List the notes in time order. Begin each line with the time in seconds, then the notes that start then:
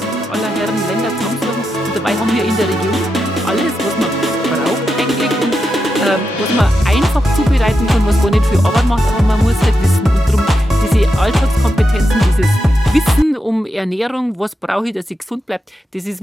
Already playing: C#3 G#3 E4 B4, riser
0.02 E4 C#5, snare, closed hi-hat
0.12 B3, closed hi-hat
0.23 B4, closed hi-hat
0.34 E4 G#4 E5, snare, open hi-hat
0.45 C#4, closed hi-hat
0.56 E4, snare, closed hi-hat
0.66 C#4, closed hi-hat
0.77 G#4, open hi-hat
0.88 E4, closed hi-hat
0.99 B3, closed hi-hat
1.10 B3, closed hi-hat
1.20 E5, snare, open hi-hat
1.31 C#4, closed hi-hat
1.42 F#2 F#3 F#4 A4 C#5, snare, closed hi-hat
1.53 C#5, closed hi-hat
1.63 A4, open hi-hat
1.74 E4 A4 C#5, closed hi-hat
1.85 C#4, closed hi-hat
1.96 E4, closed hi-hat
2.07 F#4 A4 C#5, snare, open hi-hat
2.18 E4, closed hi-hat
2.28 F#4, snare, closed hi-hat
2.39 C#5, closed hi-hat
2.50 F#4, open hi-hat
2.61 F#4, snare, closed hi-hat
2.72 C#4, closed hi-hat
2.82 A4, closed hi-hat
2.93 C#5, snare, open hi-hat
3.04 E4, closed hi-hat
3.15 C#3 G#3 B3 B4 C#5 E5, snare, closed hi-hat
3.26 C#4, closed hi-hat
3.36 B3, snare, open hi-hat
3.47 E4 C#5 E5, closed hi-hat
3.58 B3, snare, closed hi-hat
3.69 B4, closed hi-hat
3.79 E4 C#5 E5, snare, open hi-hat
3.90 C#4, closed hi-hat
4.01 E4, snare, closed hi-hat
4.12 C#4, closed hi-hat
4.23 G#4, snare, open hi-hat
4.33 E4, closed hi-hat
4.44 B3, snare, closed hi-hat
4.55 B3, closed hi-hat
4.66 E5, snare, open hi-hat
4.77 C#4, closed hi-hat
4.87 G#2 G#3 F#4 B4 D#5, snare, closed hi-hat
4.98 B4, snare, closed hi-hat
5.09 G#4, snare, open hi-hat
5.20 D#4 D#5 F#5, snare, closed hi-hat
5.31 B3, snare, closed hi-hat
5.41 D#4, snare, closed hi-hat
5.52 B4 G#5, snare, open hi-hat
5.63 D#4, snare, closed hi-hat
5.74 F#4, snare, closed hi-hat, reverse cymbal
5.84 B4, snare, closed hi-hat
5.95 B3, snare, open hi-hat
6.06 D#4, snare, closed hi-hat
6.39 snare
6.49 snare
6.60 C#3 G#3 B3 E4 C#5 C#6, kick, closed hi-hat, crash, sub drop
6.71 closed hi-hat
6.82 C#2, open hi-hat
6.92 E4 C#5 C#6, closed hi-hat
7.03 kick, clap, closed hi-hat
7.14 closed hi-hat
7.25 G#1 E4 G#4 G#5, open hi-hat
7.36 closed hi-hat
7.46 kick, closed hi-hat
7.57 closed hi-hat
7.68 C#2, kick, open hi-hat
7.79 closed hi-hat
7.90 kick, clap, closed hi-hat
8.01 closed hi-hat
8.11 C#2, open hi-hat
8.22 closed hi-hat
8.33 F#3 C#4 A4 C#5 C#6, kick, closed hi-hat
8.44 closed hi-hat
8.54 F#2, open hi-hat
8.65 A4 C#5 C#6, closed hi-hat
8.76 kick, clap, closed hi-hat
8.87 closed hi-hat
8.98 F#1 F#4 A4 A5, open hi-hat
9.08 closed hi-hat
9.19 kick, closed hi-hat
9.30 closed hi-hat
9.41 F#2, kick, open hi-hat
9.52 closed hi-hat
9.62 kick, clap, closed hi-hat
9.73 closed hi-hat
9.84 F#2, open hi-hat
9.95 closed hi-hat
10.05 C#3 G#3 B3 C#5 E5 E6, kick, closed hi-hat
10.16 closed hi-hat
10.27 C#2, open hi-hat
10.38 C#5 E5 E6, closed hi-hat
10.49 kick, clap, closed hi-hat
10.59 closed hi-hat
10.70 G#1 E4 C#5 C#6, open hi-hat
10.81 closed hi-hat
10.92 kick, closed hi-hat
11.03 closed hi-hat
11.13 C#2, kick, open hi-hat
11.24 closed hi-hat
11.35 kick, clap, closed hi-hat
11.46 closed hi-hat
11.56 C#2, open hi-hat
11.67 closed hi-hat
11.78 D#4 F#4 B4 D#5 F#5 F#6, kick, closed hi-hat
11.89 closed hi-hat
12.00 G#1, open hi-hat
12.10 B4 G#5 G#6, closed hi-hat
12.21 kick, clap, closed hi-hat
12.32 closed hi-hat
12.43 G#2 G#5 B5 B6, open hi-hat
12.54 closed hi-hat
12.64 kick, closed hi-hat
12.75 closed hi-hat
12.86 G#1, kick, clap, open hi-hat
12.97 closed hi-hat
13.08 kick, clap, closed hi-hat
13.18 closed hi-hat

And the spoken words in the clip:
aller Herren Länder zusammensuchen. Und dabei haben wir in der Region alles, was man braucht eigentlich und ähm, was man einfach zubereiten kann, was gar nicht viel Arbeit macht, aber man muss halt wissen. Und darum diese Alltagskompetenzen, dieses Wissen um Ernährung, was brauche ich, dass ich gesund bleibe, das ist